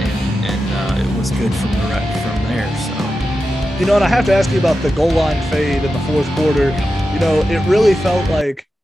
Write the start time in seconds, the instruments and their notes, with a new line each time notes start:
0.05 picked electric bass C2, overdriven electric guitar C3 G3 C4, kick, crash
0.27 picked electric bass A2, overdriven electric guitar C3 G3
0.48 picked electric bass C2, overdriven electric guitar C3 G3, snare, open hi-hat
0.68 picked electric bass C2, overdriven electric guitar C3 G3 C4
0.89 picked electric bass C2, overdriven electric guitar C3 G3, kick, open hi-hat
1.11 picked electric bass C2, overdriven electric guitar C3 G3
1.31 picked electric bass C2, overdriven electric guitar C3 G3, snare
1.42 high tom
1.52 overdriven electric guitar C3 G3 C4, mid tom
1.63 floor tom
1.73 picked electric bass D1, overdriven electric guitar D2 A2, lead electric guitar F5, kick, crash
1.77 overdriven electric guitar D3
1.94 kick, crash
2.14 picked electric bass D1, snare, crash
2.36 picked electric bass D1, kick, crash
2.57 picked electric bass D1, distorted electric guitar D2 A2 D3, lead electric guitar A5, crash
2.78 picked electric bass D2, overdriven electric guitar A2 D3, crash
2.83 overdriven electric guitar D2
2.99 picked electric bass D1, overdriven electric guitar D2 A2, snare, crash
3.03 overdriven electric guitar D3
3.08 lead electric guitar G5
3.20 picked electric bass C2, overdriven electric guitar C3 G3 C4, lead electric guitar G5, kick, crash
3.40 picked electric bass C2, lead electric guitar E5, crash
3.62 picked electric bass C2, lead electric guitar D5, kick, crash
3.83 picked electric bass C2, lead electric guitar C5, snare, crash
4.03 picked electric bass C2, distorted electric guitar C3 G3 C4, kick, crash
4.23 picked electric bass G1, overdriven electric guitar C3, crash
4.29 overdriven electric guitar G3 C4
4.46 picked electric bass A1, overdriven electric guitar G3 C4, crash
4.50 overdriven electric guitar C3
4.67 picked electric bass C2, snare, crash
4.89 picked electric bass G1, kick, crash
5.09 picked electric bass F1, overdriven electric guitar F2 C3 F3, lead electric guitar F5, kick, crash
5.31 kick, crash
5.52 picked electric bass F1, snare, crash
5.73 picked electric bass F1, kick, crash
5.94 picked electric bass F1, distorted electric guitar F2 C3 F3, lead electric guitar A5, crash
6.15 picked electric bass F2, overdriven electric guitar C3 F3, crash
6.19 overdriven electric guitar F2
6.35 overdriven electric guitar F2 C3 F3, picked electric bass F2, snare, crash
6.57 picked electric bass F1, lead electric guitar F5, kick, crash
6.77 picked electric bass G1, overdriven electric guitar G2 D3, lead electric guitar G5, kick, crash
6.81 overdriven electric guitar G3
6.99 picked electric bass G1, kick, crash
7.15 picked electric bass G1, lead electric guitar F5
7.21 lead electric guitar G5, snare, crash
7.41 picked electric bass G1, kick, crash
7.61 picked electric bass D2, distorted electric guitar G2 D3 G3, lead electric guitar G5, crash
7.81 picked electric bass F1, overdriven electric guitar D3 G3, crash
7.86 overdriven electric guitar G2
8.03 picked electric bass G1, overdriven electric guitar G2 D3, snare, crash
8.07 overdriven electric guitar G3
8.26 picked electric bass C#2, kick, crash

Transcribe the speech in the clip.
and, and uh, it was good from the, from there. So, you know, and I have to ask you about the goal line fade in the fourth quarter. Yep. You know, it really felt like,